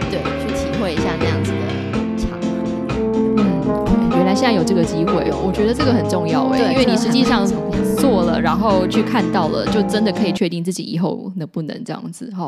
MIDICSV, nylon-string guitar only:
0, 0, Header, 1, 2, 480
1, 0, Start_track
1, 0, Tempo, 482315
1, 12, Time_signature, 4, 2, 24, 8
1, 10324, End_track
2, 0, Start_track
2, 0, Title_t, "Nylon-string guitar"
2, 0, Program_c, 0, 24
2, 0, Note_on_c, 0, 61, 71
2, 0, Note_on_c, 0, 67, 60
2, 0, Note_on_c, 0, 72, 74
2, 9, Note_on_c, 0, 51, 53
2, 215, Note_off_c, 0, 61, 0
2, 218, Note_off_c, 0, 67, 0
2, 219, Note_off_c, 0, 72, 0
2, 249, Note_on_c, 0, 61, 57
2, 256, Note_on_c, 0, 67, 56
2, 256, Note_on_c, 0, 72, 72
2, 451, Note_off_c, 0, 61, 0
2, 454, Note_off_c, 0, 67, 0
2, 455, Note_off_c, 0, 72, 0
2, 489, Note_on_c, 0, 61, 63
2, 494, Note_on_c, 0, 67, 53
2, 497, Note_on_c, 0, 72, 68
2, 812, Note_off_c, 0, 61, 0
2, 813, Note_off_c, 0, 67, 0
2, 815, Note_off_c, 0, 72, 0
2, 944, Note_off_c, 0, 51, 0
2, 962, Note_on_c, 0, 48, 66
2, 966, Note_on_c, 0, 58, 65
2, 971, Note_on_c, 0, 64, 67
2, 972, Note_on_c, 0, 67, 74
2, 1107, Note_off_c, 0, 58, 0
2, 1108, Note_off_c, 0, 64, 0
2, 1111, Note_off_c, 0, 67, 0
2, 1199, Note_on_c, 0, 58, 68
2, 1203, Note_on_c, 0, 64, 62
2, 1207, Note_on_c, 0, 67, 69
2, 1405, Note_off_c, 0, 58, 0
2, 1407, Note_off_c, 0, 64, 0
2, 1408, Note_off_c, 0, 67, 0
2, 1457, Note_on_c, 0, 58, 55
2, 1462, Note_on_c, 0, 64, 62
2, 1464, Note_on_c, 0, 67, 65
2, 1893, Note_off_c, 0, 58, 0
2, 1895, Note_off_c, 0, 64, 0
2, 1897, Note_off_c, 0, 67, 0
2, 1901, Note_off_c, 0, 48, 0
2, 1925, Note_on_c, 0, 53, 48
2, 1925, Note_on_c, 0, 57, 49
2, 1928, Note_on_c, 0, 60, 49
2, 1936, Note_on_c, 0, 64, 47
2, 2234, Note_off_c, 0, 57, 0
2, 2237, Note_off_c, 0, 60, 0
2, 2239, Note_off_c, 0, 64, 0
2, 2405, Note_on_c, 0, 57, 52
2, 2410, Note_on_c, 0, 60, 48
2, 2417, Note_on_c, 0, 64, 54
2, 2861, Note_off_c, 0, 53, 0
2, 2888, Note_on_c, 0, 48, 58
2, 3087, Note_off_c, 0, 57, 0
2, 3090, Note_off_c, 0, 60, 0
2, 3091, Note_off_c, 0, 64, 0
2, 3132, Note_on_c, 0, 57, 52
2, 3140, Note_on_c, 0, 60, 65
2, 3145, Note_on_c, 0, 64, 63
2, 3570, Note_off_c, 0, 57, 0
2, 3575, Note_off_c, 0, 60, 0
2, 3576, Note_off_c, 0, 64, 0
2, 3613, Note_on_c, 0, 58, 51
2, 3617, Note_on_c, 0, 64, 53
2, 3624, Note_on_c, 0, 68, 59
2, 3823, Note_off_c, 0, 48, 0
2, 3851, Note_on_c, 0, 54, 53
2, 4291, Note_off_c, 0, 64, 0
2, 4292, Note_off_c, 0, 58, 0
2, 4296, Note_off_c, 0, 68, 0
2, 4329, Note_on_c, 0, 58, 45
2, 4336, Note_on_c, 0, 64, 53
2, 4337, Note_on_c, 0, 68, 54
2, 4784, Note_off_c, 0, 54, 0
2, 4808, Note_on_c, 0, 49, 49
2, 5009, Note_off_c, 0, 58, 0
2, 5011, Note_off_c, 0, 64, 0
2, 5013, Note_off_c, 0, 68, 0
2, 5051, Note_on_c, 0, 58, 52
2, 5056, Note_on_c, 0, 64, 57
2, 5060, Note_on_c, 0, 68, 65
2, 5490, Note_off_c, 0, 58, 0
2, 5493, Note_off_c, 0, 64, 0
2, 5494, Note_off_c, 0, 68, 0
2, 5535, Note_on_c, 0, 53, 59
2, 5538, Note_on_c, 0, 58, 54
2, 5544, Note_on_c, 0, 60, 63
2, 5743, Note_off_c, 0, 49, 0
2, 5769, Note_on_c, 0, 44, 53
2, 6212, Note_off_c, 0, 53, 0
2, 6213, Note_off_c, 0, 58, 0
2, 6217, Note_off_c, 0, 60, 0
2, 6259, Note_on_c, 0, 53, 49
2, 6262, Note_on_c, 0, 58, 54
2, 6268, Note_on_c, 0, 60, 63
2, 6695, Note_off_c, 0, 53, 0
2, 6695, Note_off_c, 0, 58, 0
2, 6699, Note_off_c, 0, 60, 0
2, 6704, Note_off_c, 0, 44, 0
2, 6719, Note_on_c, 0, 53, 52
2, 6724, Note_on_c, 0, 51, 52
2, 6728, Note_on_c, 0, 58, 60
2, 6730, Note_on_c, 0, 60, 57
2, 7165, Note_off_c, 0, 53, 0
2, 7168, Note_off_c, 0, 58, 0
2, 7170, Note_off_c, 0, 60, 0
2, 7206, Note_on_c, 0, 53, 50
2, 7212, Note_on_c, 0, 58, 59
2, 7218, Note_on_c, 0, 60, 63
2, 7662, Note_off_c, 0, 51, 0
2, 7668, Note_off_c, 0, 53, 0
2, 7669, Note_off_c, 0, 58, 0
2, 7673, Note_off_c, 0, 60, 0
2, 7691, Note_on_c, 0, 48, 47
2, 7691, Note_on_c, 0, 55, 55
2, 7697, Note_on_c, 0, 58, 45
2, 7702, Note_on_c, 0, 63, 61
2, 7890, Note_off_c, 0, 55, 0
2, 7893, Note_off_c, 0, 58, 0
2, 7896, Note_off_c, 0, 63, 0
2, 7923, Note_on_c, 0, 55, 57
2, 7928, Note_on_c, 0, 58, 55
2, 7934, Note_on_c, 0, 63, 58
2, 8625, Note_off_c, 0, 48, 0
2, 8626, Note_off_c, 0, 55, 0
2, 8629, Note_off_c, 0, 58, 0
2, 8630, Note_off_c, 0, 63, 0
2, 8648, Note_on_c, 0, 53, 50
2, 8652, Note_on_c, 0, 47, 51
2, 8657, Note_on_c, 0, 57, 55
2, 8662, Note_on_c, 0, 63, 60
2, 8849, Note_off_c, 0, 53, 0
2, 8853, Note_off_c, 0, 57, 0
2, 8854, Note_off_c, 0, 63, 0
2, 8882, Note_on_c, 0, 53, 57
2, 8886, Note_on_c, 0, 57, 60
2, 8892, Note_on_c, 0, 63, 61
2, 9087, Note_off_c, 0, 53, 0
2, 9087, Note_off_c, 0, 57, 0
2, 9091, Note_off_c, 0, 63, 0
2, 9123, Note_on_c, 0, 53, 53
2, 9127, Note_on_c, 0, 57, 56
2, 9135, Note_on_c, 0, 63, 57
2, 9567, Note_off_c, 0, 53, 0
2, 9569, Note_off_c, 0, 57, 0
2, 9571, Note_off_c, 0, 63, 0
2, 9587, Note_off_c, 0, 47, 0
2, 9613, Note_on_c, 0, 46, 52
2, 9616, Note_on_c, 0, 55, 45
2, 9618, Note_on_c, 0, 62, 54
2, 9626, Note_on_c, 0, 65, 50
2, 9920, Note_off_c, 0, 55, 0
2, 9922, Note_off_c, 0, 62, 0
2, 9926, Note_off_c, 0, 65, 0
2, 10098, Note_on_c, 0, 55, 57
2, 10106, Note_on_c, 0, 62, 53
2, 10107, Note_on_c, 0, 65, 52
2, 10324, Note_off_c, 0, 46, 0
2, 10324, Note_off_c, 0, 55, 0
2, 10324, Note_off_c, 0, 62, 0
2, 10324, Note_off_c, 0, 65, 0
2, 10324, End_track
0, 0, End_of_file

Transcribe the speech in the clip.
对，去体会一下那样子的场合，你能不能？哦，原来现在有这个机会，我觉得这个很重要哎，因为你实际上做了，然后去看到了，就真的可以确定自己以后能不能这样子哈。